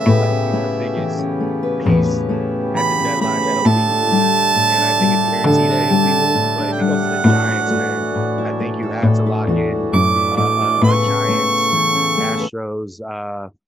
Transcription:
0.00 3.62 C#3 medium
0.00 0.11 A3 medium
0.00 3.63 B3 medium
0.00 0.52 E4 medium
0.00 1.37 E5 medium
0.06 0.49 A2 loud
0.06 1.84 A2 medium
0.06 7.21 G4 medium
0.06 1.62 B4 medium
0.30 1.18 C#4 medium
0.53 1.40 A3 medium
0.53 2.29 E4 medium
0.97 2.73 E3 medium
1.19 2.07 C#4 medium
1.40 2.29 A3 medium
1.63 1.84 B4 medium
1.85 3.62 E2 loud
1.85 3.64 A2 medium
1.85 3.41 B4 medium
2.08 2.97 C#4 medium
2.29 3.21 A3 medium
2.29 3.65 E4 medium
2.74 3.60 E3 medium
2.74 3.18 B5 loud
2.98 3.60 C#4 medium
3.21 4.11 A3 medium
3.21 3.68 B5 loud
3.42 3.60 B4 medium
3.64 4.55 A2 medium
3.64 4.08 A2 medium
3.64 7.20 D3 medium
3.64 7.21 A3 medium
3.64 5.23 A4 medium
3.64 5.46 A5 loud
3.89 4.78 D4 medium
4.11 4.99 G3 medium
4.11 5.90 G4 medium
4.55 5.46 A2 medium
4.78 5.67 D4 medium
5.00 5.89 G3 medium
5.24 5.47 A4 medium
5.45 6.34 A2 medium
5.45 7.20 D3 loud
5.45 7.02 A4 medium
5.45 6.74 A5 loud
5.68 6.57 D4 medium
5.90 6.79 G3 medium
5.90 7.20 G4 medium
6.34 7.24 A2 medium
6.58 7.20 D4 medium
6.72 6.84 G5 medium
6.80 7.25 G3 medium
6.80 8.60 F#5 medium
7.03 7.27 A4 medium
7.24 7.67 A2 loud
7.24 8.14 A2 medium
7.24 10.80 E3 medium
7.24 7.70 A3 medium
7.24 10.79 D4 medium
7.24 7.48 E4 medium
7.24 10.80 F#4 medium
7.24 7.70 F#4 medium
7.24 8.82 A4 medium
7.49 8.38 E4 medium
7.70 8.59 A3 medium
7.70 9.48 F#4 medium
8.15 9.03 A2 medium
8.38 9.26 E4 medium
8.60 9.48 A3 medium
8.83 9.04 A4 medium
9.03 9.46 A2 medium
9.03 9.92 A2 medium
9.03 10.60 A4 medium
9.26 10.15 E4 medium
9.47 9.89 E2 medium
9.47 10.37 A3 medium
9.47 10.78 F#4 medium
9.92 10.34 F#2 medium
9.92 10.81 A2 medium
9.92 10.35 D6 loud
10.16 11.05 E4 medium
10.37 10.79 A2 medium
10.37 10.85 A3 medium
10.37 10.79 D6 medium
10.61 10.81 A4 medium
10.81 12.50 A2 medium
10.81 11.25 A2 medium
10.81 12.50 C#3 medium
10.81 12.50 B3 medium
10.81 12.50 A4 medium
10.81 12.39 B4 medium
10.81 12.50 C#6 loud
11.06 11.95 C#4 medium
11.29 12.17 A3 medium
11.29 12.50 E4 medium
11.72 12.50 E3 medium
11.95 12.50 C#4 medium
12.17 12.50 A3 medium
12.39 12.50 B4 medium

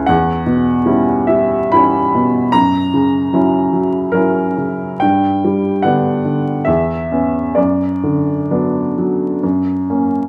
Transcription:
0.00 0.11 C#2 medium
0.00 0.10 C#4 soft
0.00 0.11 E4 soft
0.06 2.50 E2 medium
0.06 1.28 F#5 medium
0.46 1.11 B2 soft
0.86 1.25 G3 soft
0.86 1.25 C#4 soft
0.86 1.25 E4 soft
1.27 1.72 G3 soft
1.27 1.72 E5 medium
1.72 2.10 G3 soft
1.72 2.11 C#4 soft
1.72 2.11 E4 soft
1.72 2.53 B5 medium
2.15 2.54 B2 soft
2.52 4.99 F#2 medium
2.52 4.13 A#5 medium
2.94 3.57 C#3 soft
3.33 3.69 F#3 soft
3.33 3.69 C#4 soft
3.33 3.69 E4 soft
3.73 4.12 F#3 soft
4.12 4.54 F#3 soft
4.12 4.54 C#4 soft
4.12 4.54 E4 soft
4.12 5.02 A#4 medium
4.58 5.02 C#3 soft
5.00 6.63 G2 soft
5.00 5.82 G5 medium
5.44 6.09 G3 soft
5.82 6.21 D3 soft
5.82 6.21 B3 soft
5.82 6.22 D4 soft
5.82 6.67 F#5 medium
6.25 6.68 D3 soft
6.65 7.54 E2 soft
6.65 7.55 E5 medium
7.12 7.53 B3 soft
7.12 7.53 C#4 soft
7.55 9.39 F#2 soft
7.55 9.42 D5 medium
8.04 8.79 D3 soft
8.51 8.94 F#3 soft
8.51 8.94 B3 soft
8.51 8.94 D4 soft
8.98 9.44 F#3 soft
9.43 10.29 F#2 soft
9.90 10.29 A#3 soft
9.90 10.29 C#4 soft

